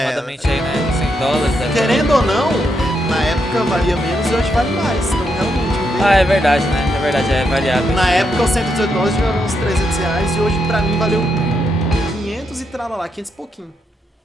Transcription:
0.44 E1 E2 B2 E3 G#5, kick, open hi-hat
0.59 E1 E5
0.73 E1 E2 B2 E3, snare, open hi-hat
0.89 C#2 F#5, kick
1.04 B1 B2 F#3 B3, kick, open hi-hat
1.19 B2
1.33 C#2 B2 F#3 B3, snare, open hi-hat
1.47 D2, kick
1.62 D2 D3 A3 D4 D5, open hi-hat
1.77 D2 C#5
1.91 D2 D3 A3 D4 D5, snare, open hi-hat
2.06 D2 C#5, kick
2.20 G1 G2 D3 G3 B4, kick, open hi-hat
2.34 G2
2.49 G1 G2 D3 G3, snare, open hi-hat
2.65 G1, kick
2.77 E1 E2 B2 E3 B5, kick, open hi-hat
2.93 E1 G#5
3.08 E1 E2 B2 E3, snare, open hi-hat
3.23 E1 A5, kick
3.37 B1 B2 F#3 B3, kick, open hi-hat
3.52 B2
3.66 C#2 B2 F#3 B3, snare, open hi-hat
3.81 D2, kick
3.96 D2 D3 A3 D4 F#5, open hi-hat
4.11 D2 E5
4.24 D2 D3 A3 D4 F#5, snare, open hi-hat
4.40 F#1 E5, kick
4.53 G1 G2 D3 G3 D5, kick, open hi-hat
4.69 G2
4.83 G1 G2 D3 G3, snare, open hi-hat
4.98 D2, kick
5.12 E1 E2 B2 E3 B5, kick, open hi-hat
5.27 E1 G#5
5.41 E1 E2 B2 E3, snare, open hi-hat
5.56 E1 A5, kick
5.70 B1 B2 F#3 B3, kick, open hi-hat
5.84 B2
5.99 B1 B2 F#3 B3, snare, open hi-hat
6.08 G#5
6.14 D2, kick
6.28 D2 D3 A3 D4 G#5, open hi-hat
6.42 D2 F#5
6.58 D2 D3 A3 D4, snare, open hi-hat
6.72 D2 G5, kick
6.87 G1 G2 D3 G3, kick, open hi-hat
7.02 G2
7.16 G1 G2 D3 G3, snare, open hi-hat
7.31 G1, kick
7.45 E1 E2 B2 E3 G#5, kick, open hi-hat
7.60 E1 E5
7.73 E1 E2 B2 E3, snare, open hi-hat
7.89 E1 F#5, kick
8.02 B1 B2 F#3 B3 F#5, kick, open hi-hat
8.17 B2
8.31 D#2 B2 F#3 B3, snare, open hi-hat
8.47 D2, kick
8.60 D2 D3 A3 D4, snare
8.75 D2, snare
8.89 D2 D3 A3 D4, high tom
9.04 F#1, high tom
9.18 G1 G2 D3 G3, kick, mid tom
9.33 A1, mid tom
9.47 B1 B2 F#3 B3, floor tom
9.63 B1, floor tom
9.76 E1 E2 B2 G#5, kick, crash
9.80 E3
9.91 kick, crash
10.06 crash
10.20 kick, crash
10.35 crash
10.50 kick, crash
10.64 crash
10.79 kick, crash
10.93 crash
11.08 snare
11.22 high tom
11.37 high tom
11.51 mid tom
11.66 mid tom
11.81 floor tom
11.92 E1 E2 B2 G#5, kick, snare, crash
11.96 E3

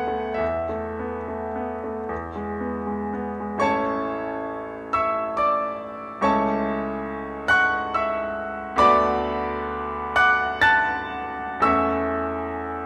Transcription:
Already playing: D2 A3 B3 F#5 G#5
0.08 A3
0.34 E2 E5
0.69 A3
0.99 B3
1.28 A3
1.56 B3
1.84 A3
2.09 E2
2.36 G#3
2.60 B3
2.87 G#3
3.13 B3
3.40 G#3
3.58 A1 A3 C#4 C#5 A5 C#6
3.63 E4
4.93 E5 C#6 E6
5.37 D5 D6
6.21 C#2 A3 C#4 E4 C#5 A5 C#6
7.48 F#5 C#6 F#6
7.94 E5 C#6 E6
8.76 D2 A3 B3 D5 B5 D6
8.80 F#4
10.16 F#5 D6 F#6
10.62 A5 F#6 A6
11.60 E2 A3 C#4 E4 E5 C#6 E6

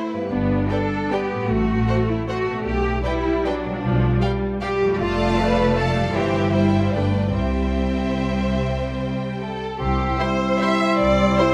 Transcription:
Already playing: D3 A3 E4 A4 C5 D5
0.11 G2 B4
0.18 B3
0.22 G4
0.27 B3 D4 D5
0.31 G1
0.70 D4 A4 B4 D5 G5
1.11 B3 G4 B4 D5 G5
1.32 A2
1.37 C4
1.41 F#4
1.46 A1 C5
1.50 A3 F#4
1.88 C5 F#5
2.09 E4
2.27 A3 F#4 C5 F#5
2.48 B2
2.52 B3
2.57 D4
2.61 D5
2.66 B1 G4
3.04 G3 E4 B4 D5 G5
3.45 F#3 D4 B4 D5 G5
3.65 B2
3.70 G3
3.75 F4
3.79 D5
3.84 B1 F3
4.21 G3 D5 F5 G5
4.61 G3 G4 D5 F5 G5
4.82 F2
4.86 A3
4.91 F4 G4
4.95 A3 D5 A5
4.99 F1 F4 D5 F5
5.37 B4
5.76 A4 D5 F5 A5
5.96 G2
6.01 G3
6.05 E4
6.10 C5 G5
6.14 G1 E3 G4 C5 E5
6.51 G3 E4 C5 E5 G5
6.76 G2
6.80 G3
6.85 D4
6.92 G1 A3 D4 B4 D5 G5
7.16 C3
7.20 G3
7.25 E4
7.30 C2 C4 C5 E5 G5
7.34 G3
9.41 A4
9.79 C2 C3 C4 E4 G4 C6 E6
9.90 C4
10.01 G3
10.10 E4
10.19 G3 E4 C5 C6
10.31 G4
10.42 E5
10.52 C6
10.58 G3 E4 C5 E5 C6
10.63 E5
10.72 G4
10.82 C5
10.92 E4
10.99 C2 C3 D5
11.11 C4
11.21 G3
11.30 E4
11.38 G3 E4 C5 C6
11.50 G4

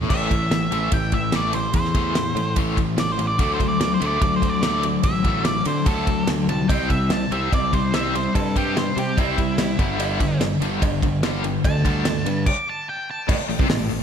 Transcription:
0.10 A1 A2 E3 A3 E5, kick, crash
0.30 A2 E3, kick, ride
0.51 A2 E3, snare, ride
0.71 A1 A2 E3 A3, ride
0.92 A1 A2 E3 G5, kick, ride
1.12 A2 E3 E5, kick, ride
1.32 A2 E3 A3 D5, snare, ride
1.53 A2 E3 C5, ride
1.74 E2 A2 E3 C5, kick, ride
1.85 snare
1.95 A2 E3 A3, kick, ride
2.15 A2 E3, snare, ride
2.35 A2 E3, ride
2.56 A1 A2 E3 A3, kick, ride
2.77 A2 E3, kick, ride
2.97 A2 E3 D5, snare, ride
3.12 C5
3.19 A2 E3, ride
3.27 D5
3.38 D2 D3 F#3 A3 D5, kick, ride
3.54 C5
3.60 D3 F#3, kick, ride
3.68 D5
3.80 D3 F#3 D5, snare, ride
3.94 C5
4.00 D2 D3 F#3 A3, ride
4.06 D5
4.21 D2 D3 F#3 D5, kick, ride
4.36 C5
4.42 D3 F#3, kick, ride
4.49 D5
4.62 D3 F#3 A3 D5, snare, ride
4.83 D3 F#3, ride
5.03 A1 D3 F#3 E5, kick, ride
5.24 D3 F#3 A3, kick, ride
5.45 D3 F#3 D5, snare, ride
5.65 D3 F#3 C5, ride
5.86 D2 D3 F#3 A3 A4, kick, ride
6.07 D3 F#3, kick, ride
6.27 D2 D3 F#3, snare, ride
6.48 C2 D3 F#3 A5, ride
6.69 C2 C3 G3 C4 G5, kick, ride, cowbell
6.90 C3 G3 E5, kick, ride
7.10 C3 G3 A5, snare, ride, cowbell
7.31 C2 C3 G3 C4 E5, ride
7.53 C2 C3 G3 D5, kick, ride, cowbell
7.73 C3 G3 C5, kick, ride
7.94 C3 G3 C4 E5, snare, ride, cowbell
8.15 C3 G3 C5, ride
8.35 G2 C3 G3 A4, kick, ride, cowbell
8.56 C3 G3 C4 G4, kick, ride
8.77 C3 G3 C5, snare, ride, cowbell
8.97 C3 G3 G4, ride
9.17 C2 C3 G3 C4 E4, kick, ride, cowbell
9.38 C3 G3, kick, ride
9.58 C3 G3, snare, ride, cowbell
9.79 G1 G2 D3 G3, kick, ride
9.99 G2 D3 G3, ride, cowbell
10.20 G2 D3, kick, ride
10.41 G2 D3, snare, ride, cowbell
10.61 G1 G2 D3 G3, ride
10.82 G1 G2 D3, kick, ride, cowbell
11.02 G2 D3, kick, ride
11.23 G2 D3 G3, snare, ride, cowbell
11.44 G2 D3, ride
11.64 D2 G2 D3 A5, kick, ride, cowbell
11.84 G2 D3 G3, kick, ride
12.05 G2 D3, snare, ride, cowbell
12.25 G2 D3, ride
12.46 D6, kick, crash
12.69 A5
12.89 G5
13.11 A5
13.28 A1 A2, kick, crash, cowbell
13.38 muted fingered electric bass stroke, muted overdriven electric guitar stroke, muted distorted electric guitar stroke, snare
13.49 A1 A2, open hi-hat
13.59 C2 C3, kick
13.70 A1 A2, snare, open hi-hat, cowbell
13.80 A1 A2
13.89 A1 A2, open hi-hat
13.99 A2

